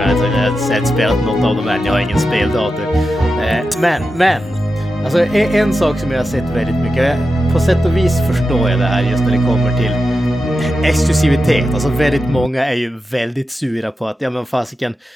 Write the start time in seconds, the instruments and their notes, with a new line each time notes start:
0.05 double bass section B1, harp B2, cello section B2, viola section D#4, violin section B4
0.31 double bass section B1, cello section B2, viola section C#4, harp D#4, violin section F#5
0.57 harp C#4, violin section G#4
0.82 double bass section B1, cello section B2, harp D#4, violin section F#5
0.95 violin section A#4
1.08 double bass section B1, cello section B2, harp F#3, viola section B3, violin section G#4 B4
1.34 double bass section B1, cello section B2, harp D#4, violin section F#5
1.60 harp C#4, viola section D#4, violin section F#4
1.86 double bass section B1, cello section B2, harp D#4, violin section F#5
2.00 violin section F4
2.13 double bass section D#2, harp D#3, cello section D#3, violin section D#4 A#4, viola section F#4
2.39 double bass section D#2, cello section D#3, harp F#4, violin section F#5
2.66 harp F4, viola section A#4
2.93 double bass section D#2, cello section D#3, harp F#4, violin section F#5
3.19 double bass section D#2, cello section D#3, harp A#3, viola section F#4, violin section A#4
3.46 double bass section D#2, cello section D#3, harp F#4, violin section F#5
3.60 viola section G#4
3.73 harp F4, viola section F#4
3.99 double bass section D#2, cello section D#3, viola section F4, harp F#4, violin section F#5
4.26 double bass section G#1, harp G#2, cello section G#2, viola section C4, violin section C5 D#5
4.43 harp C4
4.61 harp G#4
4.78 harp C5
4.95 harp D#5
5.12 harp G#4
5.29 harp D#3
5.47 harp C4
5.64 harp G#4
5.81 harp C5
5.98 harp D#5
6.15 harp G#4
6.32 double bass section E1, cello section E2, harp E2, viola section B3, violin section G#4 E5
6.50 harp B3
6.67 harp G#4
6.84 harp B4
7.01 harp E5
7.17 harp G#4
7.34 harp B2
7.52 harp B3
7.69 harp G#4
7.86 harp B4
8.02 harp E5
8.20 harp G#4
8.36 double bass section B1, cello section B2, harp B2, violin section F#4 D#5
8.55 harp B3
8.72 harp F#4
8.88 harp B4
9.06 harp D#5
9.23 harp F#4
9.39 harp F#3
9.56 harp B3
9.73 harp F#4
9.90 harp B4
10.07 harp D#5
10.24 harp F#4
10.42 double bass section D#2, harp D#3, cello section D#3, viola section A#3
10.59 harp D#4
10.77 harp A#4
10.94 harp D#5
11.11 harp F#5
11.29 harp A#4
11.46 double bass section B1, cello section B2, harp B2, viola section A3
11.63 harp A3
11.81 harp F#4
11.99 harp A4
12.16 harp D#5
12.33 harp E2 F#4
12.38 harp B3
12.42 harp E3